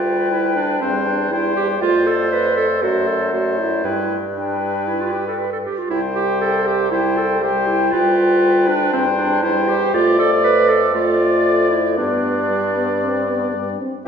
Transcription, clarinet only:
0.00 0.30 F4 medium
0.31 0.55 E4 medium
0.56 0.83 D4 medium
0.81 1.07 C4 medium
1.06 1.33 D4 medium
1.31 1.56 E4 medium
1.57 1.68 G4 medium
1.81 2.08 F4 medium
2.07 2.32 A4 medium
2.32 2.57 B4 medium
2.57 2.84 A4 medium
2.82 3.09 F#4 medium
3.07 3.32 A4 medium
3.32 3.60 F#4 medium
3.58 3.83 E4 medium
3.84 4.17 E4 medium
4.36 4.89 D4 medium
4.87 5.03 E4 medium
5.01 5.14 F4 medium
5.13 5.26 G4 medium
5.27 5.40 A4 soft
5.39 5.52 B4 soft
5.53 5.58 A4 medium
5.64 5.80 G4 medium
5.79 5.90 F4 soft
5.90 6.02 E4 medium
6.16 6.40 G4 medium
6.41 6.68 A4 medium
6.67 6.91 G4 medium
6.92 7.19 E4 medium
7.17 7.44 A4 medium
7.42 7.69 G4 medium
7.67 7.93 E4 medium
7.92 8.69 F4 medium
8.68 8.92 D4 medium
8.93 9.04 C4 medium
9.18 9.45 D4 medium
9.43 9.70 E4 medium
9.69 9.93 G4 medium
9.94 10.19 F4 medium
10.19 10.31 A4 medium
10.44 10.71 B4 medium
10.69 10.94 A4 medium
10.94 11.70 F4 medium
11.71 11.97 E4 medium
11.98 13.76 D4 medium

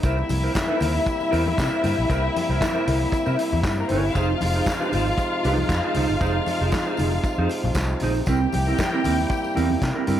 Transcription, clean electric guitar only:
0.04 0.21 E4 medium
0.04 0.18 A#4 medium
0.04 0.18 C5 medium
0.19 muted clean electric guitar stroke soft
0.30 muted clean electric guitar stroke soft
0.43 0.54 E4 medium
0.43 0.54 A#4 medium
0.43 0.54 C5 medium
0.55 muted clean electric guitar stroke soft
0.68 0.79 E4 medium
0.68 0.79 A#4 medium
0.68 0.80 C5 medium
0.80 0.94 E4 medium
0.80 0.94 A#4 medium
0.80 0.93 C5 medium
0.94 muted clean electric guitar stroke soft
1.06 muted clean electric guitar stroke soft
1.20 muted clean electric guitar stroke medium
1.31 1.48 E4 medium
1.31 1.45 A#4 loud
1.31 1.44 C5 loud
1.46 muted clean electric guitar stroke soft
1.58 muted clean electric guitar stroke soft
1.72 1.82 E4 medium
1.72 1.83 A#4 medium
1.72 1.84 C5 medium
1.83 2.00 E4 medium
1.83 1.97 A#4 medium
1.83 1.96 C5 medium
1.98 muted clean electric guitar stroke soft
2.09 2.26 E4 medium
2.09 2.24 A#4 loud
2.09 2.23 C5 medium
2.25 muted clean electric guitar stroke medium
2.37 muted clean electric guitar stroke soft
2.50 2.60 E4 medium
2.50 2.61 A#4 medium
2.50 2.61 C5 medium
2.62 muted clean electric guitar stroke soft
2.74 2.85 E4 medium
2.74 2.86 A#4 medium
2.74 2.87 C5 medium
2.87 3.00 E4 medium
2.87 3.00 A#4 medium
2.87 2.99 C5 medium
3.01 muted clean electric guitar stroke soft
3.13 muted clean electric guitar stroke soft
3.26 3.37 E4 medium
3.26 3.38 A#4 medium
3.26 3.38 C5 medium
3.38 muted clean electric guitar stroke soft
3.52 muted clean electric guitar stroke soft
3.64 muted clean electric guitar stroke soft
3.78 muted clean electric guitar stroke soft
3.91 4.10 E4 medium
3.91 4.04 A#4 medium
3.91 4.03 C5 medium
4.04 muted clean electric guitar stroke soft
4.16 4.33 D#4 medium
4.16 4.30 G#4 loud
4.16 4.29 C5 medium
4.30 muted clean electric guitar stroke soft
4.42 muted clean electric guitar stroke soft
4.55 4.67 D#4 soft
4.55 4.67 G#4 medium
4.55 4.67 C5 medium
4.68 muted clean electric guitar stroke soft
4.80 4.91 D#4 medium
4.80 4.92 G#4 medium
4.80 4.92 C5 medium
4.92 5.06 D#4 medium
4.92 5.06 G#4 medium
4.92 5.05 C5 medium
5.06 muted clean electric guitar stroke soft
5.19 muted clean electric guitar stroke soft
5.32 muted clean electric guitar stroke soft
5.44 5.64 D#4 medium
5.44 5.58 G#4 medium
5.44 5.57 C5 medium
5.58 muted clean electric guitar stroke soft
5.84 5.95 D#4 medium
5.84 5.96 G#4 medium
5.84 5.96 C5 medium
5.96 6.13 D#4 medium
5.96 6.09 G#4 medium
5.96 6.08 C5 medium
6.09 muted clean electric guitar stroke soft
6.21 6.38 D#4 medium
6.21 6.35 G#4 medium
6.21 6.34 C5 medium
6.35 muted clean electric guitar stroke soft
6.47 muted clean electric guitar stroke soft
6.61 6.72 D#4 medium
6.61 6.73 G#4 medium
6.61 6.73 C5 medium
6.74 muted clean electric guitar stroke soft
6.87 6.97 D#4 medium
6.87 6.98 G#4 medium
6.87 6.98 C5 medium
6.99 7.12 D#4 medium
6.99 7.11 G#4 medium
6.99 7.11 C5 medium
7.12 muted clean electric guitar stroke soft
7.25 muted clean electric guitar stroke soft
7.38 7.49 D#4 medium
7.38 7.50 G#4 medium
7.38 7.50 C5 medium
7.51 muted clean electric guitar stroke soft
7.64 muted clean electric guitar stroke soft
7.77 muted clean electric guitar stroke soft
7.91 muted clean electric guitar stroke soft
8.02 8.19 D#4 medium
8.02 8.16 G#4 medium
8.02 8.15 C5 loud
8.16 muted clean electric guitar stroke soft
8.28 8.45 C4 medium
8.28 8.41 E4 medium
8.28 8.40 A#4 medium
8.42 muted clean electric guitar stroke soft
8.53 muted clean electric guitar stroke soft
8.67 8.78 C4 medium
8.67 8.78 E4 medium
8.67 8.79 A#4 medium
8.79 muted clean electric guitar stroke soft
8.92 9.03 C4 medium
8.92 9.03 E4 medium
8.92 9.04 A#4 medium
9.04 9.18 C4 medium
9.04 9.18 E4 medium
9.04 9.17 A#4 medium
9.18 muted clean electric guitar stroke soft
9.31 muted clean electric guitar stroke soft
9.44 muted clean electric guitar stroke soft
9.55 9.73 C4 medium
9.55 9.70 E4 medium
9.55 9.69 A#4 medium
9.71 muted clean electric guitar stroke soft
9.82 muted clean electric guitar stroke soft
9.95 10.06 C4 soft
9.95 10.06 E4 medium
9.95 10.07 A#4 medium
10.07 10.20 C4 medium
10.07 10.20 E4 medium
10.07 10.19 A#4 medium

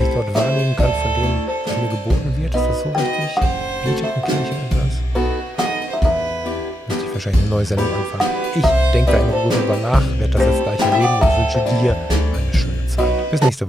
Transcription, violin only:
0.00 0.32 A4 medium
0.36 0.76 C5 medium
0.80 1.42 A4 loud
1.49 1.67 A4 medium
1.67 2.08 A4 medium
2.55 2.94 B4 medium
2.95 3.37 D#5 medium
3.38 4.02 C5 loud
4.03 4.24 C5 medium
4.24 4.66 C5 medium
5.12 5.54 F#4 medium
5.56 5.88 D#5 medium
5.90 5.99 C5 medium
5.99 6.84 B4 loud
7.76 8.17 G4 medium
8.20 8.61 B4 medium
8.65 9.05 C5 loud
9.08 9.18 B4 medium
9.32 9.50 A4 medium
9.53 9.92 G4 medium
10.38 10.77 A4 medium
10.81 10.85 E5 medium
10.85 10.90 E5 medium
10.91 11.01 E5 loud
11.01 11.21 D5 medium
11.23 11.54 A4 loud
11.56 11.65 A4 medium
11.66 12.07 A4 medium
12.99 13.38 B4 medium
13.42 13.49 F#5 loud

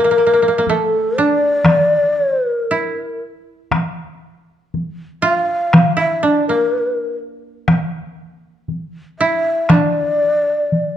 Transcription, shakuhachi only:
0.00 0.71 A#4 medium
0.69 1.21 A4 medium
1.20 2.18 D5 medium
2.18 2.31 C#5 medium
2.31 2.43 C5 medium
2.43 2.56 B4 medium
2.56 3.22 A#4 medium
5.23 5.93 F5 medium
5.98 6.25 E5 medium
6.24 6.47 D5 medium
6.48 7.16 A#4 medium
9.19 9.73 E5 medium
9.71 10.97 D5 medium

